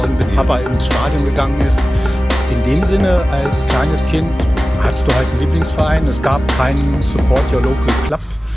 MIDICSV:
0, 0, Header, 1, 5, 480
1, 0, Start_track
1, 0, Key_signature, -3, "minor"
1, 0, Tempo, 348837
1, 289, Time_signature, 4, 2, 24, 8
1, 11135, End_track
2, 0, Start_track
2, 0, Title_t, "Synth drone"
2, 0, Program_c, 0, 95
2, 0, Note_on_c, 0, 63, 83
2, 7969, Note_on_c, 0, 67, 86
2, 7979, Note_off_c, 0, 63, 0
2, 11135, Note_off_c, 0, 67, 0
2, 11135, End_track
3, 0, Start_track
3, 0, Title_t, "String section"
3, 0, Program_c, 1, 48
3, 0, Note_on_c, 1, 48, 77
3, 0, Note_on_c, 1, 55, 70
3, 0, Note_on_c, 1, 60, 70
3, 0, Note_on_c, 1, 63, 86
3, 262, Note_off_c, 1, 63, 0
3, 290, Note_on_c, 1, 67, 85
3, 7913, Note_off_c, 1, 60, 0
3, 7943, Note_off_c, 1, 67, 0
3, 7970, Note_on_c, 1, 58, 72
3, 7972, Note_on_c, 1, 63, 88
3, 11135, Note_off_c, 1, 48, 0
3, 11135, Note_off_c, 1, 55, 0
3, 11135, Note_off_c, 1, 58, 0
3, 11135, Note_off_c, 1, 63, 0
3, 11135, End_track
4, 0, Start_track
4, 0, Title_t, "808-style bass"
4, 0, Program_c, 2, 38
4, 51, Note_on_c, 2, 39, 85
4, 274, Note_off_c, 2, 39, 0
4, 291, Note_on_c, 2, 36, 96
4, 757, Note_off_c, 2, 36, 0
4, 1010, Note_on_c, 2, 36, 94
4, 1957, Note_off_c, 2, 36, 0
4, 1972, Note_on_c, 2, 36, 101
4, 2678, Note_off_c, 2, 36, 0
4, 2689, Note_on_c, 2, 34, 98
4, 2929, Note_on_c, 2, 36, 94
4, 2950, Note_off_c, 2, 34, 0
4, 3888, Note_on_c, 2, 31, 85
4, 3909, Note_off_c, 2, 36, 0
4, 4113, Note_off_c, 2, 31, 0
4, 4129, Note_on_c, 2, 36, 100
4, 4596, Note_off_c, 2, 36, 0
4, 4851, Note_on_c, 2, 36, 93
4, 5797, Note_off_c, 2, 36, 0
4, 5807, Note_on_c, 2, 36, 100
4, 6515, Note_off_c, 2, 36, 0
4, 6529, Note_on_c, 2, 34, 100
4, 6768, Note_on_c, 2, 36, 94
4, 6788, Note_off_c, 2, 34, 0
4, 7250, Note_on_c, 2, 39, 97
4, 7271, Note_off_c, 2, 36, 0
4, 7728, Note_on_c, 2, 36, 97
4, 7749, Note_off_c, 2, 39, 0
4, 7953, Note_off_c, 2, 36, 0
4, 7969, Note_on_c, 2, 36, 103
4, 8437, Note_off_c, 2, 36, 0
4, 8689, Note_on_c, 2, 36, 93
4, 9636, Note_off_c, 2, 36, 0
4, 9648, Note_on_c, 2, 36, 100
4, 10356, Note_off_c, 2, 36, 0
4, 10369, Note_on_c, 2, 34, 97
4, 10610, Note_on_c, 2, 36, 94
4, 10631, Note_off_c, 2, 34, 0
4, 11135, Note_off_c, 2, 36, 0
4, 11135, End_track
5, 0, Start_track
5, 0, Title_t, "Drums"
5, 49, Note_on_c, 9, 37, 73
5, 49, Note_on_c, 9, 42, 36
5, 49, Note_on_c, 9, 54, 36
5, 50, Note_on_c, 9, 36, 63
5, 187, Note_off_c, 9, 37, 0
5, 187, Note_off_c, 9, 42, 0
5, 187, Note_off_c, 9, 54, 0
5, 188, Note_off_c, 9, 36, 0
5, 290, Note_on_c, 9, 42, 74
5, 291, Note_on_c, 9, 36, 117
5, 427, Note_off_c, 9, 42, 0
5, 428, Note_off_c, 9, 36, 0
5, 530, Note_on_c, 9, 37, 50
5, 667, Note_off_c, 9, 37, 0
5, 769, Note_on_c, 9, 42, 62
5, 907, Note_off_c, 9, 42, 0
5, 910, Note_on_c, 9, 37, 75
5, 1011, Note_on_c, 9, 54, 37
5, 1048, Note_off_c, 9, 37, 0
5, 1148, Note_off_c, 9, 54, 0
5, 1248, Note_on_c, 9, 38, 119
5, 1248, Note_on_c, 9, 42, 73
5, 1386, Note_off_c, 9, 38, 0
5, 1386, Note_off_c, 9, 42, 0
5, 1629, Note_on_c, 9, 54, 63
5, 1730, Note_on_c, 9, 42, 64
5, 1766, Note_off_c, 9, 54, 0
5, 1867, Note_off_c, 9, 42, 0
5, 1870, Note_on_c, 9, 54, 67
5, 1871, Note_on_c, 9, 36, 64
5, 2007, Note_off_c, 9, 54, 0
5, 2008, Note_off_c, 9, 36, 0
5, 2207, Note_on_c, 9, 42, 75
5, 2209, Note_on_c, 9, 36, 118
5, 2345, Note_off_c, 9, 42, 0
5, 2346, Note_off_c, 9, 36, 0
5, 2447, Note_on_c, 9, 37, 51
5, 2447, Note_on_c, 9, 38, 60
5, 2585, Note_off_c, 9, 37, 0
5, 2585, Note_off_c, 9, 38, 0
5, 2686, Note_on_c, 9, 42, 64
5, 2824, Note_off_c, 9, 42, 0
5, 2830, Note_on_c, 9, 37, 79
5, 2967, Note_off_c, 9, 37, 0
5, 3168, Note_on_c, 9, 38, 113
5, 3168, Note_on_c, 9, 42, 76
5, 3305, Note_off_c, 9, 38, 0
5, 3305, Note_off_c, 9, 42, 0
5, 3309, Note_on_c, 9, 37, 59
5, 3408, Note_on_c, 9, 54, 38
5, 3447, Note_off_c, 9, 37, 0
5, 3545, Note_off_c, 9, 54, 0
5, 3647, Note_on_c, 9, 42, 64
5, 3785, Note_off_c, 9, 42, 0
5, 3789, Note_on_c, 9, 54, 66
5, 3888, Note_off_c, 9, 54, 0
5, 3888, Note_on_c, 9, 37, 78
5, 3888, Note_on_c, 9, 54, 39
5, 3889, Note_on_c, 9, 36, 60
5, 4026, Note_off_c, 9, 37, 0
5, 4026, Note_off_c, 9, 54, 0
5, 4027, Note_off_c, 9, 36, 0
5, 4127, Note_on_c, 9, 42, 78
5, 4129, Note_on_c, 9, 36, 118
5, 4265, Note_off_c, 9, 42, 0
5, 4267, Note_off_c, 9, 36, 0
5, 4369, Note_on_c, 9, 37, 54
5, 4507, Note_off_c, 9, 37, 0
5, 4611, Note_on_c, 9, 42, 64
5, 4749, Note_off_c, 9, 42, 0
5, 4752, Note_on_c, 9, 37, 84
5, 4851, Note_on_c, 9, 54, 36
5, 4890, Note_off_c, 9, 37, 0
5, 4897, Note_off_c, 9, 54, 0
5, 4897, Note_on_c, 9, 54, 30
5, 4931, Note_off_c, 9, 54, 0
5, 4931, Note_on_c, 9, 54, 25
5, 4993, Note_off_c, 9, 54, 0
5, 4993, Note_on_c, 9, 54, 19
5, 5010, Note_off_c, 9, 54, 0
5, 5010, Note_on_c, 9, 54, 16
5, 5059, Note_off_c, 9, 54, 0
5, 5059, Note_on_c, 9, 54, 13
5, 5090, Note_on_c, 9, 38, 112
5, 5090, Note_on_c, 9, 42, 78
5, 5197, Note_off_c, 9, 54, 0
5, 5227, Note_off_c, 9, 38, 0
5, 5227, Note_off_c, 9, 42, 0
5, 5474, Note_on_c, 9, 54, 69
5, 5571, Note_on_c, 9, 42, 66
5, 5612, Note_off_c, 9, 54, 0
5, 5709, Note_off_c, 9, 42, 0
5, 5712, Note_on_c, 9, 36, 59
5, 5715, Note_on_c, 9, 54, 68
5, 5849, Note_off_c, 9, 36, 0
5, 5853, Note_off_c, 9, 54, 0
5, 6050, Note_on_c, 9, 36, 117
5, 6050, Note_on_c, 9, 42, 78
5, 6187, Note_off_c, 9, 36, 0
5, 6188, Note_off_c, 9, 42, 0
5, 6193, Note_on_c, 9, 42, 36
5, 6289, Note_on_c, 9, 37, 56
5, 6289, Note_on_c, 9, 38, 61
5, 6330, Note_off_c, 9, 42, 0
5, 6427, Note_off_c, 9, 37, 0
5, 6427, Note_off_c, 9, 38, 0
5, 6530, Note_on_c, 9, 42, 67
5, 6668, Note_off_c, 9, 42, 0
5, 6672, Note_on_c, 9, 37, 85
5, 6771, Note_on_c, 9, 54, 37
5, 6810, Note_off_c, 9, 37, 0
5, 6909, Note_off_c, 9, 54, 0
5, 7010, Note_on_c, 9, 38, 115
5, 7010, Note_on_c, 9, 42, 77
5, 7147, Note_off_c, 9, 38, 0
5, 7147, Note_off_c, 9, 42, 0
5, 7151, Note_on_c, 9, 37, 64
5, 7252, Note_on_c, 9, 54, 37
5, 7289, Note_off_c, 9, 37, 0
5, 7389, Note_off_c, 9, 54, 0
5, 7490, Note_on_c, 9, 42, 31
5, 7571, Note_off_c, 9, 42, 0
5, 7571, Note_on_c, 9, 42, 42
5, 7631, Note_on_c, 9, 54, 67
5, 7649, Note_off_c, 9, 42, 0
5, 7649, Note_on_c, 9, 42, 53
5, 7729, Note_off_c, 9, 54, 0
5, 7729, Note_on_c, 9, 37, 82
5, 7729, Note_on_c, 9, 54, 39
5, 7787, Note_off_c, 9, 42, 0
5, 7866, Note_off_c, 9, 37, 0
5, 7866, Note_off_c, 9, 54, 0
5, 7967, Note_on_c, 9, 42, 81
5, 7969, Note_on_c, 9, 36, 117
5, 8105, Note_off_c, 9, 42, 0
5, 8106, Note_off_c, 9, 36, 0
5, 8209, Note_on_c, 9, 37, 54
5, 8347, Note_off_c, 9, 37, 0
5, 8449, Note_on_c, 9, 42, 68
5, 8586, Note_off_c, 9, 42, 0
5, 8588, Note_on_c, 9, 37, 82
5, 8686, Note_on_c, 9, 54, 37
5, 8726, Note_off_c, 9, 37, 0
5, 8823, Note_off_c, 9, 54, 0
5, 8927, Note_on_c, 9, 38, 120
5, 8927, Note_on_c, 9, 42, 83
5, 9065, Note_off_c, 9, 38, 0
5, 9065, Note_off_c, 9, 42, 0
5, 9310, Note_on_c, 9, 54, 65
5, 9408, Note_on_c, 9, 42, 69
5, 9448, Note_off_c, 9, 54, 0
5, 9546, Note_off_c, 9, 42, 0
5, 9551, Note_on_c, 9, 36, 65
5, 9649, Note_on_c, 9, 54, 68
5, 9689, Note_off_c, 9, 36, 0
5, 9786, Note_off_c, 9, 54, 0
5, 9889, Note_on_c, 9, 36, 123
5, 9889, Note_on_c, 9, 42, 81
5, 10027, Note_off_c, 9, 36, 0
5, 10027, Note_off_c, 9, 42, 0
5, 10130, Note_on_c, 9, 37, 52
5, 10130, Note_on_c, 9, 38, 63
5, 10267, Note_off_c, 9, 37, 0
5, 10267, Note_off_c, 9, 38, 0
5, 10368, Note_on_c, 9, 42, 72
5, 10506, Note_off_c, 9, 42, 0
5, 10509, Note_on_c, 9, 37, 80
5, 10647, Note_off_c, 9, 37, 0
5, 10847, Note_on_c, 9, 38, 120
5, 10847, Note_on_c, 9, 42, 82
5, 10985, Note_off_c, 9, 38, 0
5, 10985, Note_off_c, 9, 42, 0
5, 10988, Note_on_c, 9, 37, 59
5, 11089, Note_on_c, 9, 54, 36
5, 11126, Note_off_c, 9, 37, 0
5, 11135, Note_off_c, 9, 54, 0
5, 11135, End_track
0, 0, End_of_file